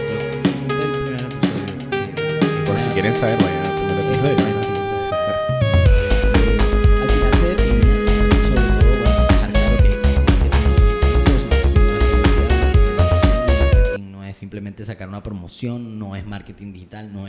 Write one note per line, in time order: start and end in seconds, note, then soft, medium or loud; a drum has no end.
0.00 1.88 C#3 medium
0.00 1.88 B3 medium
0.00 1.88 C#4 medium
0.00 1.88 G#4 medium
0.00 0.42 A#4 medium
0.08 closed hi-hat soft
0.20 closed hi-hat medium
0.32 closed hi-hat medium
0.45 snare loud
0.45 closed hi-hat soft
0.57 closed hi-hat soft
0.69 1.15 G#4 loud
0.69 closed hi-hat medium
0.82 closed hi-hat soft
0.94 closed hi-hat soft
1.06 closed hi-hat soft
1.19 closed hi-hat medium
1.31 closed hi-hat medium
1.43 snare loud
1.43 closed hi-hat soft
1.55 snare soft
1.55 closed hi-hat soft
1.68 closed hi-hat medium
1.80 closed hi-hat soft
1.92 4.84 D#3 medium
1.92 4.84 D#4 medium
1.92 4.84 G4 medium
1.92 2.03 G4 loud
1.92 4.84 A#4 medium
1.92 closed hi-hat medium
2.05 closed hi-hat soft
2.17 2.40 A#4 loud
2.17 closed hi-hat medium
2.29 closed hi-hat medium
2.42 2.68 G#4 loud
2.42 snare loud
2.42 closed hi-hat medium
2.54 closed hi-hat soft
2.66 5.11 G4 loud
2.66 closed hi-hat medium
2.78 closed hi-hat medium
2.91 closed hi-hat medium
3.03 closed hi-hat soft
3.15 closed hi-hat medium
3.28 closed hi-hat medium
3.40 snare loud
3.40 closed hi-hat medium
3.52 closed hi-hat soft
3.64 closed hi-hat medium
3.77 closed hi-hat medium
3.89 closed hi-hat medium
4.01 closed hi-hat soft
4.14 closed hi-hat loud
4.26 closed hi-hat medium
4.38 snare loud
4.38 closed hi-hat medium
4.51 closed hi-hat soft
4.63 closed hi-hat medium
4.75 closed hi-hat medium
5.12 5.63 D#5 loud
5.49 high tom soft
5.61 5.87 C#5 loud
5.61 mid tom medium
5.74 mid tom medium
5.86 9.75 G#3 medium
5.86 11.72 G#4 medium
5.86 6.36 B4 loud
5.86 9.75 B4 medium
5.86 9.75 D#5 loud
5.86 kick loud
5.86 closed hi-hat medium
5.86 crash loud
5.98 closed hi-hat soft
6.10 6.19 G#1 medium
6.10 open hi-hat loud
6.23 6.31 G#1 medium
6.23 closed hi-hat soft
6.35 6.59 A#4 loud
6.35 kick loud
6.35 snare loud
6.35 clap medium
6.35 closed hi-hat medium
6.47 6.56 G#1 medium
6.47 closed hi-hat soft
6.60 6.68 G#1 medium
6.60 7.54 G#4 loud
6.60 clap medium
6.60 open hi-hat loud
6.72 6.81 G#1 medium
6.72 closed hi-hat soft
6.84 kick loud
6.84 closed hi-hat medium
6.96 closed hi-hat soft
7.09 7.18 G#1 medium
7.09 open hi-hat loud
7.21 7.30 F#1 medium
7.21 closed hi-hat soft
7.33 kick loud
7.33 snare loud
7.33 clap loud
7.33 closed hi-hat medium
7.46 closed hi-hat soft
7.58 7.67 G#1 medium
7.58 7.84 A#4 loud
7.58 open hi-hat loud
7.70 7.79 G#1 medium
7.70 closed hi-hat soft
7.83 8.56 G#4 loud
7.83 kick loud
7.83 closed hi-hat medium
7.95 closed hi-hat soft
8.07 8.16 F#1 loud
8.07 open hi-hat loud
8.19 8.28 F#1 medium
8.19 closed hi-hat soft
8.32 kick loud
8.32 snare loud
8.32 clap loud
8.32 closed hi-hat medium
8.44 8.53 G#1 medium
8.44 closed hi-hat soft
8.56 8.65 G#1 medium
8.56 8.82 F#4 medium
8.56 open hi-hat loud
8.69 8.77 G#1 medium
8.69 closed hi-hat soft
8.81 9.07 G#4 loud
8.81 kick loud
8.81 closed hi-hat medium
8.93 closed hi-hat soft
9.06 9.14 B1 loud
9.06 9.40 D#5 loud
9.06 open hi-hat loud
9.18 9.26 B1 medium
9.18 open hi-hat medium
9.30 kick loud
9.30 snare loud
9.30 clap loud
9.30 closed hi-hat medium
9.42 closed hi-hat soft
9.55 9.63 G#1 loud
9.55 9.81 C#5 loud
9.55 open hi-hat loud
9.67 9.76 G#1 medium
9.67 closed hi-hat soft
9.79 13.69 F4 medium
9.79 10.26 B4 medium
9.79 13.69 C#5 loud
9.79 kick loud
9.79 closed hi-hat medium
9.92 closed hi-hat soft
10.04 10.13 C#2 loud
10.04 open hi-hat loud
10.16 10.25 C#2 medium
10.16 closed hi-hat soft
10.28 kick loud
10.28 snare loud
10.28 clap medium
10.28 closed hi-hat medium
10.41 10.49 C#2 medium
10.41 closed hi-hat soft
10.53 10.62 C#2 medium
10.53 11.47 G#4 loud
10.53 clap medium
10.53 open hi-hat loud
10.65 10.74 C#2 medium
10.65 closed hi-hat soft
10.78 kick loud
10.78 closed hi-hat medium
10.90 closed hi-hat soft
11.02 11.11 C#2 medium
11.02 open hi-hat loud
11.14 11.23 B1 medium
11.14 closed hi-hat soft
11.27 kick loud
11.27 snare loud
11.27 clap loud
11.27 closed hi-hat medium
11.39 closed hi-hat soft
11.51 11.60 C#2 loud
11.51 11.62 A#4 loud
11.51 open hi-hat loud
11.64 11.72 C#2 medium
11.64 closed hi-hat soft
11.76 12.46 G#4 loud
11.76 13.71 A#4 medium
11.76 kick loud
11.76 closed hi-hat medium
11.88 closed hi-hat soft
12.00 12.09 B1 medium
12.00 open hi-hat loud
12.13 12.22 B1 medium
12.13 closed hi-hat soft
12.25 kick loud
12.25 snare loud
12.25 clap medium
12.25 closed hi-hat medium
12.37 12.46 C#2 medium
12.37 closed hi-hat soft
12.49 12.58 C#2 medium
12.49 12.72 F#4 medium
12.49 open hi-hat loud
12.62 12.71 C#2 medium
12.62 closed hi-hat soft
12.74 13.00 G#4 loud
12.74 kick loud
12.74 closed hi-hat medium
12.86 closed hi-hat soft
12.99 13.08 F2 loud
12.99 13.49 D#5 loud
12.99 open hi-hat loud
13.11 13.20 F2 medium
13.11 open hi-hat medium
13.23 kick loud
13.23 snare loud
13.23 clap medium
13.23 closed hi-hat medium
13.36 closed hi-hat soft
13.48 13.57 C#2 loud
13.48 13.74 C#5 loud
13.48 open hi-hat loud
13.60 13.69 C#2 medium
13.60 closed hi-hat soft
13.73 13.96 G#3 medium
13.73 13.96 G#4 medium
13.73 13.96 B4 loud
13.73 13.96 B4 medium
13.73 13.96 D#5 medium
13.73 kick loud
13.73 closed hi-hat medium
13.85 closed hi-hat soft